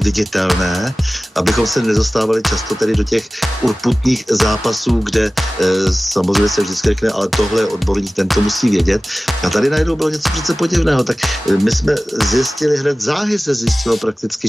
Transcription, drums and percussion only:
0.01 kick, closed hi-hat
0.14 closed hi-hat
0.26 closed hi-hat
0.38 closed hi-hat
0.50 kick, clap, closed hi-hat
0.63 closed hi-hat
0.75 closed hi-hat
0.87 closed hi-hat
0.99 kick, closed hi-hat
1.11 closed hi-hat
1.23 closed hi-hat
1.36 closed hi-hat
1.48 kick, clap, closed hi-hat
1.60 closed hi-hat
1.72 closed hi-hat
1.84 closed hi-hat
1.97 kick, closed hi-hat
2.09 closed hi-hat
2.21 closed hi-hat
2.33 closed hi-hat
2.45 kick, clap, closed hi-hat
2.58 closed hi-hat
2.70 closed hi-hat
2.82 closed hi-hat
2.94 kick, closed hi-hat
3.06 closed hi-hat
3.19 closed hi-hat
3.31 closed hi-hat
3.43 kick, clap, closed hi-hat
3.55 closed hi-hat
3.67 closed hi-hat
3.80 closed hi-hat
3.92 kick, closed hi-hat
4.04 closed hi-hat
4.16 closed hi-hat
4.28 closed hi-hat
4.40 kick, clap, closed hi-hat
4.53 closed hi-hat
4.65 closed hi-hat
4.77 closed hi-hat
4.89 kick, closed hi-hat
5.02 closed hi-hat
5.14 kick, closed hi-hat
5.26 closed hi-hat
5.38 kick, clap, closed hi-hat
5.50 closed hi-hat
5.62 closed hi-hat
5.75 closed hi-hat
5.87 kick, closed hi-hat
5.99 closed hi-hat
6.11 closed hi-hat
6.24 closed hi-hat
6.36 kick, clap, closed hi-hat
6.48 closed hi-hat
6.60 closed hi-hat
6.72 closed hi-hat
6.84 kick, closed hi-hat
6.97 closed hi-hat
7.09 closed hi-hat
7.21 closed hi-hat
7.33 kick, clap, closed hi-hat
7.46 closed hi-hat
7.58 closed hi-hat
7.70 closed hi-hat
7.82 kick, closed hi-hat
7.94 closed hi-hat
8.07 closed hi-hat
8.19 closed hi-hat
8.31 kick, clap, closed hi-hat
8.43 closed hi-hat
8.55 closed hi-hat
8.68 closed hi-hat
8.80 kick, closed hi-hat
8.92 closed hi-hat
9.04 closed hi-hat
9.16 closed hi-hat
9.28 kick, clap
9.41 closed hi-hat
9.53 closed hi-hat
9.65 closed hi-hat
9.77 kick, closed hi-hat
9.89 closed hi-hat
10.02 closed hi-hat
10.14 closed hi-hat
10.26 kick, clap, closed hi-hat
10.38 closed hi-hat
10.50 closed hi-hat
10.62 closed hi-hat
10.75 kick, closed hi-hat
10.87 closed hi-hat
10.99 closed hi-hat
11.11 closed hi-hat
11.24 kick, clap, closed hi-hat
11.36 closed hi-hat
11.48 closed hi-hat
11.60 closed hi-hat
11.72 kick, closed hi-hat
11.85 closed hi-hat
11.97 closed hi-hat
12.09 closed hi-hat
12.21 kick, clap, closed hi-hat
12.33 closed hi-hat
12.45 closed hi-hat
12.58 closed hi-hat
13.67 kick, closed hi-hat, crash
13.80 closed hi-hat
13.92 open hi-hat

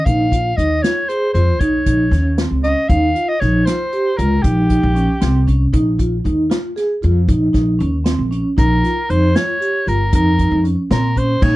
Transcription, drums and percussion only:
0.06 kick, closed hi-hat
0.32 kick, closed hi-hat
0.58 kick, closed hi-hat
0.84 snare, closed hi-hat
1.09 closed hi-hat
1.35 closed hi-hat
1.61 kick, closed hi-hat
1.86 kick, closed hi-hat
2.12 snare, closed hi-hat
2.38 snare, closed hi-hat
2.64 closed hi-hat
2.89 kick, closed hi-hat
3.16 closed hi-hat
3.42 snare, closed hi-hat
3.67 snare, closed hi-hat
3.92 closed hi-hat
4.19 closed hi-hat
4.44 kick, closed hi-hat
4.70 kick, closed hi-hat
4.96 closed hi-hat
5.21 snare, closed hi-hat
5.48 kick, closed hi-hat
5.73 kick, closed hi-hat
5.99 kick, closed hi-hat
6.25 kick, closed hi-hat
6.51 snare, closed hi-hat
6.77 snare, closed hi-hat
7.03 closed hi-hat
7.29 kick, closed hi-hat
7.54 kick, snare, closed hi-hat
7.80 closed hi-hat
8.06 snare, closed hi-hat
8.32 closed hi-hat
8.58 kick, closed hi-hat
8.84 snare, closed hi-hat
9.10 closed hi-hat
9.36 snare, closed hi-hat
9.62 closed hi-hat
9.88 closed hi-hat
10.13 kick, closed hi-hat
10.39 kick, closed hi-hat
10.65 closed hi-hat
10.91 snare, closed hi-hat
11.16 kick, closed hi-hat
11.42 kick, crash

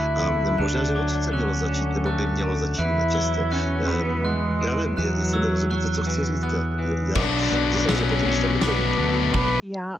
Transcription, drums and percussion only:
7.15 kick, crash
7.89 snare, ride
8.61 snare, ride
9.34 kick, ride

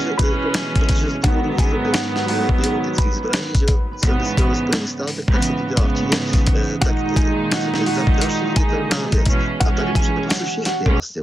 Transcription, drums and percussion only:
0.19 kick, closed hi-hat
0.54 snare, closed hi-hat
0.76 kick, closed hi-hat
0.89 kick, closed hi-hat
1.24 kick, closed hi-hat
1.58 kick, closed hi-hat
1.94 snare, closed hi-hat
2.16 snare
2.28 open hi-hat
2.49 kick
2.64 closed hi-hat
2.98 kick, closed hi-hat
3.33 snare, closed hi-hat
3.55 kick, closed hi-hat
3.68 kick, closed hi-hat
4.03 kick, closed hi-hat
4.37 kick, closed hi-hat
4.73 snare, closed hi-hat
5.07 open hi-hat
5.28 kick
5.42 closed hi-hat
5.77 kick, closed hi-hat
6.12 snare, closed hi-hat
6.33 kick, closed hi-hat
6.46 kick, closed hi-hat
6.82 kick, closed hi-hat
7.16 kick, closed hi-hat
7.51 snare, closed hi-hat
7.74 snare
7.86 open hi-hat
8.07 kick
8.21 closed hi-hat
8.56 kick, closed hi-hat
8.91 snare, closed hi-hat
9.12 kick, closed hi-hat
9.25 kick, closed hi-hat
9.61 kick, closed hi-hat
9.95 kick, closed hi-hat
10.30 snare, closed hi-hat
10.65 snare, closed hi-hat
10.86 kick

